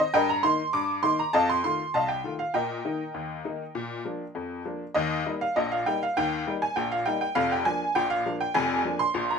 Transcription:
0.00 0.14 D#5 loud
0.14 0.39 G2 loud
0.14 0.28 A#4 loud
0.14 0.28 D#5 loud
0.14 0.29 G5 loud
0.29 0.44 A#5 loud
0.43 0.60 D#3 medium
0.43 0.60 A#3 medium
0.43 0.61 D#4 medium
0.43 0.67 C6 loud
0.73 0.99 G2 medium
0.73 1.02 D6 loud
1.03 1.20 D#3 medium
1.03 1.20 A#3 medium
1.03 1.20 D#4 medium
1.03 1.18 C6 loud
1.19 1.34 A#5 medium
1.33 1.59 F2 loud
1.33 1.48 D#5 loud
1.33 1.48 F5 medium
1.33 1.48 A5 loud
1.49 1.63 C6 loud
1.64 1.81 D#3 medium
1.64 1.81 A3 medium
1.64 1.81 F4 medium
1.64 1.92 C6 loud
1.94 2.20 C2 medium
1.94 2.09 D#5 medium
1.94 2.08 F5 medium
1.94 2.09 A5 loud
2.08 2.33 G5 medium
2.24 2.41 D#3 soft
2.24 2.41 A3 medium
2.24 2.41 F4 medium
2.39 2.54 F5 medium
2.54 2.80 A#2 medium
2.54 4.62 A#4 medium
2.54 4.62 D#5 medium
2.54 4.23 G5 medium
2.85 3.01 D#3 medium
2.85 3.01 A#3 soft
2.85 3.02 D#4 medium
3.14 3.40 D#2 medium
3.45 3.61 D#3 soft
3.45 3.61 A#3 soft
3.45 3.62 D#4 medium
3.75 4.01 A#2 medium
4.05 4.22 F3 soft
4.05 4.22 A#3 soft
4.05 4.22 D4 soft
4.35 4.61 F2 medium
4.65 4.82 F3 soft
4.65 4.82 A#3 soft
4.65 4.82 D4 soft
4.94 5.21 D#2 loud
4.94 5.21 D#3 medium
4.94 5.31 D#5 loud
5.26 5.43 G3 medium
5.26 5.43 A#3 medium
5.26 5.43 D#4 medium
5.41 5.56 F5 medium
5.56 5.82 A#1 medium
5.56 5.82 A#2 medium
5.56 5.71 D#5 medium
5.72 5.86 F5 medium
5.86 6.03 G3 medium
5.86 6.03 A#3 medium
5.86 6.03 D#4 medium
5.86 6.01 G5 loud
6.03 6.17 F5 medium
6.17 6.42 D#2 loud
6.17 6.42 D#3 medium
6.17 6.53 G5 loud
6.47 6.63 G3 medium
6.47 6.63 A#3 medium
6.47 6.64 D#4 medium
6.62 6.77 G#5 loud
6.76 7.02 A#1 medium
6.76 7.02 A#2 medium
6.76 6.91 G5 loud
6.92 7.06 F5 medium
7.06 7.23 G3 medium
7.06 7.23 A#3 medium
7.06 7.23 D#4 medium
7.06 7.20 G5 loud
7.21 7.36 G5 loud
7.35 7.61 F1 medium
7.35 7.61 F2 loud
7.35 7.51 F5 loud
7.52 7.66 G5 medium
7.65 7.82 F3 medium
7.65 7.82 A#3 medium
7.65 7.83 D4 medium
7.65 7.94 G#5 loud
7.95 8.21 A#1 medium
7.95 8.21 A#2 medium
7.95 8.10 G5 loud
8.10 8.34 F5 loud
8.26 8.42 F3 medium
8.26 8.42 A#3 medium
8.26 8.43 D4 medium
8.41 8.55 G5 loud
8.54 8.81 F1 loud
8.54 8.80 F2 loud
8.54 8.97 G#5 loud
8.85 9.01 F3 medium
8.85 9.02 A#3 medium
8.85 9.02 D4 medium
8.99 9.28 C6 loud
9.14 9.38 A#1 medium
9.14 9.38 A#2 medium
9.30 9.38 A#5 medium

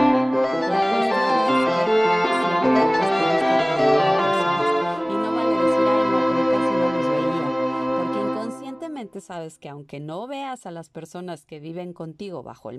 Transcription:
0.00 0.11 C3 soft
0.00 0.13 D4 soft
0.13 0.21 C4 soft
0.33 0.54 C3 soft
0.33 0.64 C3 soft
0.33 0.46 C5 medium
0.44 0.61 E5 soft
0.53 0.74 E3 soft
0.62 0.66 A5 medium
0.72 0.92 G3 soft
0.72 1.13 G4 soft
0.72 0.83 G5 soft
0.82 1.03 F5 soft
0.91 1.12 A#3 soft
1.02 1.12 E5 soft
1.10 1.31 G3 soft
1.10 1.87 C5 soft
1.10 1.31 A5 medium
1.29 1.48 E3 soft
1.29 1.50 G5 medium
1.48 1.69 C3 soft
1.48 1.79 C3 soft
1.48 1.67 F5 medium
1.68 1.88 F3 soft
1.68 1.86 E5 medium
1.86 2.06 A3 soft
1.86 2.27 A4 medium
1.86 2.43 F5 medium
2.05 2.25 F3 soft
2.24 2.45 C3 soft
2.24 2.65 F4 soft
2.43 2.62 F3 soft
2.62 2.83 C3 soft
2.62 2.94 C3 medium
2.62 3.02 A4 soft
2.62 2.68 C5 medium
2.75 2.82 E5 medium
2.82 3.03 E3 soft
2.93 2.97 A5 medium
3.01 3.22 G3 soft
3.01 3.40 G4 soft
3.01 3.06 G5 medium
3.11 3.32 F5 medium
3.20 3.43 E3 soft
3.30 3.42 E5 medium
3.40 3.62 C3 soft
3.40 3.78 E4 soft
3.40 3.61 G5 medium
3.59 3.79 E3 soft
3.59 3.81 F5 medium
3.79 4.11 C3 soft
3.79 4.00 D3 soft
3.79 4.20 G4 soft
3.79 3.99 E5 medium
3.99 4.21 F3 soft
3.99 4.21 D5 medium
4.18 4.40 G3 soft
4.18 4.59 F4 soft
4.18 4.82 F5 medium
4.39 4.61 F3 soft
4.59 4.82 D3 soft
4.59 4.81 F4 soft
4.81 5.02 F3 soft
5.02 8.29 C3 soft
5.02 8.28 E4 soft
5.02 8.28 C5 soft
5.02 8.29 C5 soft

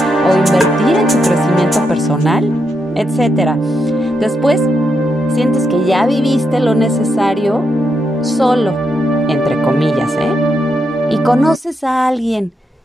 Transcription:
0.00 11.56 D#3 medium
0.00 11.56 A#3 medium
0.00 11.56 D4 medium
0.00 11.56 G4 medium
0.00 1.87 C5 medium
0.46 cabasa medium
0.61 cross-stick medium
0.61 cabasa soft
1.09 cabasa medium
1.24 cabasa soft
1.73 cabasa medium
3.33 8.46 C5 medium
8.28 11.56 D5 medium

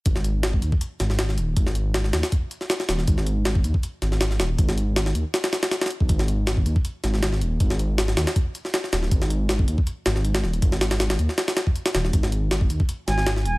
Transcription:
0.06 0.61 G#1 loud
0.06 kick loud
0.06 closed hi-hat medium
0.16 snare medium
0.24 closed hi-hat medium
0.43 snare loud
0.43 closed hi-hat medium
0.53 kick medium
0.62 0.72 D#2 medium
0.62 closed hi-hat medium
0.72 kick medium
0.81 closed hi-hat medium
1.00 1.39 G#1 medium
1.00 snare soft
1.00 closed hi-hat medium
1.10 snare soft
1.19 snare loud
1.19 closed hi-hat medium
1.29 snare soft
1.38 1.55 D#1 medium
1.38 closed hi-hat medium
1.57 2.12 G#1 medium
1.57 kick loud
1.57 closed hi-hat medium
1.67 snare medium
1.75 closed hi-hat medium
1.94 snare loud
1.94 closed hi-hat medium
2.04 snare soft
2.13 2.22 D#2 medium
2.13 snare loud
2.13 closed hi-hat medium
2.23 snare loud
2.23 closed hi-hat medium
2.32 kick loud
2.32 closed hi-hat medium
2.51 closed hi-hat medium
2.61 snare soft
2.70 snare loud
2.70 closed hi-hat medium
2.80 snare medium
2.89 3.06 D#1 medium
2.89 snare medium
2.89 closed hi-hat medium
2.99 snare soft
3.08 3.63 G#1 medium
3.08 kick loud
3.08 closed hi-hat medium
3.18 snare soft
3.27 closed hi-hat medium
3.45 snare loud
3.45 closed hi-hat medium
3.55 kick medium
3.64 3.73 D#2 medium
3.64 closed hi-hat medium
3.74 kick medium
3.83 closed hi-hat medium
4.02 4.41 G#1 medium
4.02 snare soft
4.02 closed hi-hat medium
4.12 snare soft
4.21 snare loud
4.21 closed hi-hat medium
4.31 snare soft
4.40 4.57 D#1 medium
4.40 snare loud
4.40 closed hi-hat medium
4.59 5.14 G#1 medium
4.59 kick loud
4.59 closed hi-hat medium
4.69 snare medium
4.78 closed hi-hat medium
4.96 snare loud
4.96 closed hi-hat medium
5.06 snare medium
5.15 5.24 D#2 medium
5.15 closed hi-hat medium
5.34 snare loud
5.34 closed hi-hat medium
5.44 snare medium
5.44 closed hi-hat medium
5.53 snare medium
5.53 closed hi-hat medium
5.63 snare loud
5.63 closed hi-hat medium
5.71 snare medium
5.71 closed hi-hat medium
5.81 snare medium
5.81 closed hi-hat medium
5.86 snare medium
5.86 closed hi-hat medium
5.90 closed hi-hat medium
6.00 6.09 B1 medium
6.00 kick medium
6.09 6.65 G#1 medium
6.09 kick loud
6.09 closed hi-hat medium
6.19 snare soft
6.28 closed hi-hat medium
6.47 snare loud
6.47 closed hi-hat medium
6.57 kick medium
6.66 6.75 D#2 medium
6.66 closed hi-hat medium
6.76 kick medium
6.85 closed hi-hat medium
7.04 7.43 G#1 medium
7.04 snare soft
7.04 closed hi-hat medium
7.14 snare soft
7.23 snare loud
7.23 closed hi-hat medium
7.33 snare soft
7.41 7.59 D#1 medium
7.41 closed hi-hat medium
7.60 8.16 G#1 loud
7.60 kick loud
7.60 closed hi-hat medium
7.70 snare medium
7.79 closed hi-hat medium
7.98 snare loud
7.98 closed hi-hat medium
8.08 snare medium
8.17 8.26 D#2 medium
8.17 snare loud
8.17 closed hi-hat medium
8.27 snare loud
8.27 closed hi-hat medium
8.36 kick loud
8.36 closed hi-hat medium
8.55 closed hi-hat medium
8.65 snare soft
8.74 snare loud
8.74 closed hi-hat medium
8.84 snare medium
8.93 9.10 D#1 medium
8.93 snare loud
8.93 closed hi-hat medium
9.03 snare soft
9.11 9.67 G#1 loud
9.11 kick loud
9.11 closed hi-hat medium
9.22 snare soft
9.30 closed hi-hat medium
9.49 snare loud
9.49 closed hi-hat medium
9.59 kick medium
9.68 9.77 D#2 medium
9.68 closed hi-hat medium
9.78 kick medium
9.87 closed hi-hat medium
10.06 10.45 G#1 medium
10.06 snare loud
10.06 closed hi-hat medium
10.16 snare soft
10.25 closed hi-hat medium
10.35 snare loud
10.35 closed hi-hat medium
10.43 10.61 D#1 medium
10.43 snare soft
10.53 closed hi-hat medium
10.62 11.18 G#1 loud
10.62 kick loud
10.62 closed hi-hat medium
10.72 snare medium
10.81 snare loud
10.81 closed hi-hat medium
10.91 snare medium
10.91 closed hi-hat medium
11.00 snare loud
11.00 closed hi-hat medium
11.10 snare loud
11.10 closed hi-hat medium
11.19 11.28 D#2 medium
11.19 closed hi-hat medium
11.29 snare medium
11.38 snare loud
11.38 closed hi-hat medium
11.48 snare loud
11.48 closed hi-hat medium
11.57 snare medium
11.57 closed hi-hat medium
11.67 kick medium
11.76 closed hi-hat medium
11.86 snare loud
11.86 closed hi-hat medium
11.95 12.12 D#1 medium
11.95 snare medium
11.95 closed hi-hat medium
12.05 snare soft
12.13 12.69 G#1 loud
12.13 kick loud
12.13 closed hi-hat medium
12.23 snare medium
12.32 closed hi-hat medium
12.51 snare loud
12.51 closed hi-hat medium
12.61 kick medium
12.70 12.79 D#2 medium
12.70 closed hi-hat medium
12.80 kick medium
12.89 closed hi-hat medium
13.08 13.47 G#1 medium
13.08 13.31 G#5 medium
13.08 snare soft
13.08 closed hi-hat medium
13.18 snare soft
13.27 snare loud
13.27 closed hi-hat medium
13.37 snare soft
13.45 13.58 D#1 medium
13.45 13.58 G#5 medium
13.45 closed hi-hat medium

